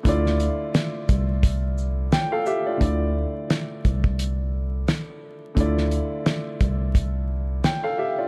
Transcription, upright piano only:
0.03 D3 A3 E4 F4
0.08 D5
2.13 G5
2.32 A4 F5
2.46 G4 E5
2.66 F4 D5
2.77 D3 A3 E4
2.81 F4 D5
5.55 D3 A3 E4
5.59 F4 D5
7.64 G5
7.84 A4 F5
7.98 G4 E5
8.18 F4 D5

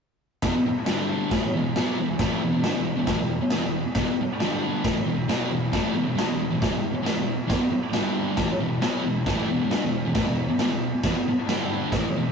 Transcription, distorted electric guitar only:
0.43 E2 B2
0.56 muted distorted electric guitar stroke
0.66 muted distorted electric guitar stroke
0.88 G2 D3 G3
1.33 A2 E3
1.44 muted distorted electric guitar stroke
1.56 E2 B2
1.77 B2 F#3 B3
1.99 E2 B2
2.20 A2 E3 A3
2.42 E2 B2
2.52 E2 B2
2.64 G2 D3
2.75 E2 B2
2.96 E2 B2
3.07 A2 E3
3.19 E2 B2
3.41 muted distorted electric guitar stroke
3.53 E2 B2
3.65 E2 B2
3.98 E2 B2
4.10 muted distorted electric guitar stroke
4.21 muted distorted electric guitar stroke
4.42 G2 D3 G3
4.85 A2 E3
4.95 muted distorted electric guitar stroke
5.06 E2 B2
5.28 B2 F#3 B3
5.51 E2 B2
5.72 A2 E3 A3
5.94 E2 B2
6.04 E2 B2
6.16 G2 D3
6.28 E2 B2
6.50 E2 B2
6.62 A2 E3
6.71 E2 B2
6.93 muted distorted electric guitar stroke
7.02 E2 B2
7.15 E2 B2
7.47 E2 B2
7.60 muted distorted electric guitar stroke
7.71 muted distorted electric guitar stroke
7.93 G2 D3 G3
8.37 A2 E3
8.49 muted distorted electric guitar stroke
8.60 E2 B2
8.82 B2 F#3 B3
9.03 E2 B2
9.27 A2 E3 A3
9.50 E2 B2
9.61 E2 B2
9.70 G2 D3
9.84 E2 B2
10.05 E2 B2
10.15 A2 E3
10.26 E2 B2
10.48 muted distorted electric guitar stroke
10.58 E2 B2
10.71 E2 B2
11.04 E2 B2
11.16 muted distorted electric guitar stroke
11.28 muted distorted electric guitar stroke
11.49 G2 D3 G3
11.94 A2 E3
12.06 muted distorted electric guitar stroke
12.16 E2 B2

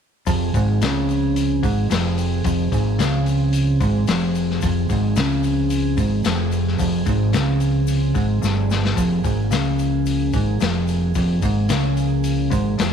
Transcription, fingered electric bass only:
0.27 F1
0.54 G#1
0.82 C#2
1.63 G#1
1.90 F1
2.45 F1
2.72 G#1
2.99 C#2
3.80 G#1
4.08 F1
4.63 F1
4.90 G#1
5.16 C#2
5.97 G#1
6.25 F1
6.79 F1
7.07 G#1
7.33 C#2
8.15 G#1
8.43 G1
8.97 F1
9.24 G#1
9.51 C#2
10.33 G#1
10.61 F1
11.15 F1
11.42 G#1
11.70 C#2
12.51 G#1
12.79 F1

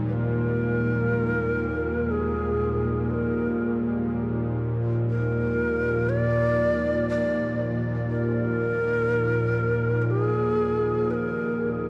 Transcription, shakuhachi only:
0.08 B4
0.13 A#4
2.11 G#4
3.10 B4
3.14 A#4
5.10 A#4
6.09 D5
7.10 D5
8.11 A#4
10.01 A#4
10.10 G#4
11.11 A#4 B4

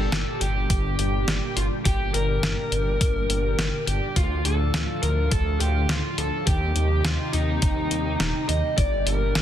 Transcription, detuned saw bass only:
0.12 G1
0.41 G1
0.70 G1
0.99 G1
1.28 G1
1.56 G1
1.85 G1
2.14 G1
2.43 G1
2.72 G1
3.01 G1
3.29 G1
3.58 G1
3.87 G1
4.16 D2
4.45 D2
4.74 D2
5.03 D2
5.32 D2
5.61 D2
5.89 D2
6.18 D2
6.47 D#2
6.76 D#2
7.05 D#2
7.34 D#2
7.62 D#2
7.91 D#2
8.20 D#1
8.49 D#2
8.78 G1
9.06 G1
9.35 G1

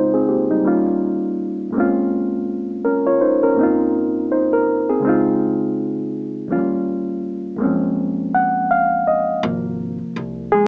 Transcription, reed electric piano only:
Already playing: C#3 G#3 C4 D#4 F4 C5
0.14 C4 G#4
0.29 A#3 G4
0.51 G3 D#4
0.63 D#2 G3 A#3 C#4
0.68 F4
1.71 F#2 G#3 A#3
1.76 C4 C#4 F4
2.85 C#4 A#4
3.07 F4 C#5
3.21 D#4 C5
3.43 C#4 A#4
3.54 G#2 A#3
3.58 C4 D#4
3.63 F4
4.32 D#4 C5
4.53 A#4
4.89 C4 G#4
5.00 C#3 G#3
5.05 C4 D#4
5.09 F4
6.48 D#2 F3 A#3 C#4
6.53 G3 F4
7.56 F#2 G#3 A#3
7.62 F3 C4 C#4
8.34 F#5
8.71 F5
9.07 D#5
9.43 C3 F3 A#3
10.52 G#3 G#4

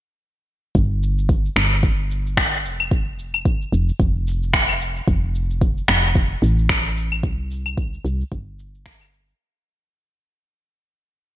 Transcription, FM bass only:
0.75 G1
1.56 G1
2.64 F1
3.72 F1
4.00 F1
5.08 F1
5.88 F1
6.42 A1
7.23 C2
8.05 C2
8.32 G1

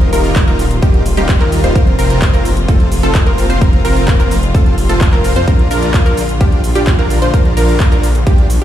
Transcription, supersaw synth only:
0.13 G3 A#3 D#4 F4 A#4
0.48 G3 A#3 D#4 F4 A#4
0.83 G3 A#3 D#4 F4 G4
1.17 G3 A#3 D#4 F4 G4
1.41 G3 A#3 D#4 F4 A#4
1.64 G3 A#3 D#4 F4 C5
1.75 C4 F4 A#4
1.99 C4 F4 A#4
2.33 C4 F4 A#4
2.68 C4 F4 A4
3.03 C4 F4 A4
3.27 C4 F4 A#4
3.50 C4 F4 C5
3.61 C4 F4 A#4
3.85 C4 F4 A#4
4.20 C4 F4 A#4
4.54 C4 F4 A4
4.89 C4 F4 A4
5.13 C4 F4 A#4
5.36 C4 F4 C5
5.48 D4 F4 A#4
5.71 D4 F4 A#4
6.06 D4 F4 A#4
6.41 D4 F4 G4
6.75 D4 F4 G4
6.99 D4 F4 A#4
7.22 D4 F4 C5
7.34 D4 F4 A#4
7.57 D4 F4 A#4
7.92 D4 F4 A#4
8.27 D4 F4 G4
8.62 D4 F4 G4

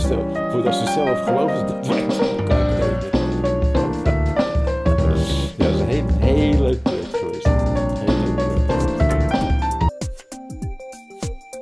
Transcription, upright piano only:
0.03 E3 G3 C#4
0.35 D#5
0.65 F3 G3 C#4 F5
0.87 G5
1.07 D#5
1.27 G3 A#3 C4 F5
1.48 D#5
1.89 G3 A#3 D#4
2.19 A#4
2.50 G3 C4 D4 D5
2.82 C#5
3.13 F3 G#3 D4
3.44 C#5
3.75 E3 A3 A#3 D4 C5
4.06 E5
4.36 D5
4.67 C5
4.86 C#5
4.98 E3 G3 C#4
5.60 F3 G3 C#4
6.22 G3 A#3 C4
7.14 A#4
7.45 C3 G3 D4 D5
7.75 C#5
8.08 F3 G#3 D4
8.38 C#5
8.69 E3 A3 A#3 D4 C5
9.00 E5
9.31 G5
9.62 A5
9.80 A#5

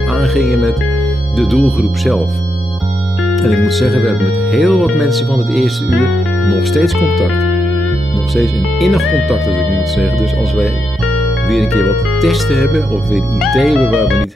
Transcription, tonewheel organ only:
Already playing: C#4 F4 G#4 C5
2.80 C#4 G#4 A#4 F5
6.90 F#3 D#4 A4 C5
10.99 C#4 F4 G#4 C#5

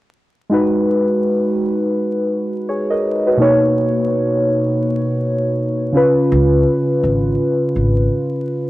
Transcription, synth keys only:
0.50 G#3 D#4 F#4
0.54 B4
2.69 G#4 C#5
2.90 A#4 D#5
3.27 F#4 B4
3.37 B2 A#3 D#4
3.42 C#5
5.92 C#3 C#4 F4
5.97 B4

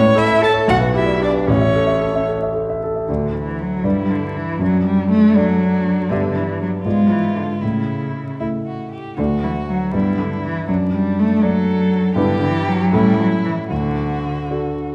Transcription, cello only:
0.16 E4
0.41 A4
0.68 F#4
0.96 E4
1.22 D4
1.48 C#4
3.08 D3
3.35 E3
3.61 F#3
3.84 G3
4.10 D3
4.36 E3
4.61 F#3
4.85 G3
5.11 A3
5.37 F#3
6.09 D3
6.36 E3
6.61 F#3
6.86 G#3
7.11 E3
7.35 D3
7.62 C#3
9.17 D3
9.43 E3
9.69 F#3
9.92 G3
10.18 D3
10.44 E3
10.67 F#3
10.92 G3
11.19 A3
11.42 F#3
12.17 D3
12.43 E3
12.68 F#3
12.94 G3
13.19 F#3
13.45 E3
13.70 D3

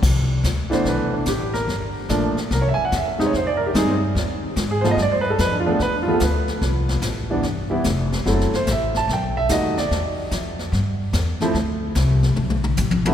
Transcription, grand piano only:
0.70 E3 A3 B3 D4 C5
0.88 B4
1.13 D4
1.28 G4
1.53 A#4
2.09 F3 A3 A#3 D4
2.53 A#4
2.61 C#5
2.69 E5
2.74 G#5
2.85 F#5
2.96 E5
3.18 G3 G#3 C4 D#4
3.26 C#5
3.37 C5
3.47 D5
3.57 A#4
3.67 G4
3.74 G3 G#3 C4 D#4
3.78 G#4
3.89 C4
4.71 G#4
4.81 F3 A3 B3 F4 C5
4.91 D#5
5.02 D5
5.12 C5
5.21 B4
5.30 A4
5.41 B4
5.52 D4
5.60 F4
5.66 F3 A3 B3 D4
5.71 A4
5.82 B4
5.93 D4
6.03 F4
6.07 F3 A3 B3 F4
6.14 A4
6.23 B4
7.30 E3 G3 B3 D4
7.70 E3 G3 B3 E4
8.26 F#3 A3 C4 E4 A4
8.55 C5
8.71 E5
8.97 A5
9.13 G5
9.37 E5
9.49 G3 A3 D#4 F#4 D#5
9.78 D5
11.41 F3 A3 C4 E4
13.07 G2 F#3 A3 B3 E4

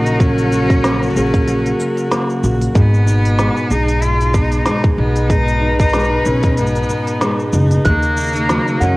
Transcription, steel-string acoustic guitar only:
Already playing: F#3 A#3 C#4 F#4 G#4
0.20 F#3
0.52 F#4
0.84 A#3
1.16 G#4
1.47 F#3
1.80 C#4
2.11 A#3
2.43 F#4
2.75 G#2
3.06 D#4
3.38 G#3
3.70 G#4
4.02 G#2
4.34 B3
4.66 G#3
4.98 D#4
5.30 G#2
5.62 D#4
5.94 G#3
6.27 G#4
6.58 G#2
6.90 B3
7.21 G#3
7.54 D#4
7.86 D#3
8.17 D#4
8.49 F#3
8.81 A#4

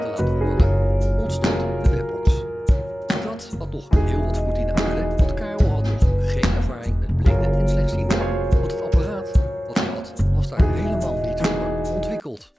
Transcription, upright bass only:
0.19 F1
0.60 F#1
1.26 F1
3.53 F#1
3.94 E1
5.61 G#1
6.03 F#1
6.44 E1
6.86 E1
7.09 F1
7.27 F#1
7.92 F1
10.19 F#1
10.60 E1

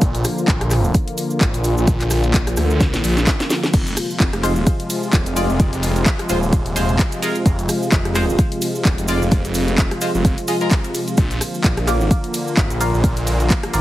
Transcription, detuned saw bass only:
0.02 A#1
0.48 A#1
1.41 G#1
1.54 A#1
1.77 A#1
2.01 A#1
2.34 A#1
2.57 D2
3.04 A#1
3.74 F1
4.20 F1
5.13 D#1
5.26 F1
5.49 F1
5.73 F1
6.29 D#1
6.76 D#1
7.46 F1
7.92 F1
8.85 D#1
8.98 F1
9.22 F1
9.45 F1
9.78 F1
10.15 F1
11.18 A#1
11.64 A#1
12.57 G#1
12.70 A#1
12.94 A#1
13.17 A#1
13.74 G#1

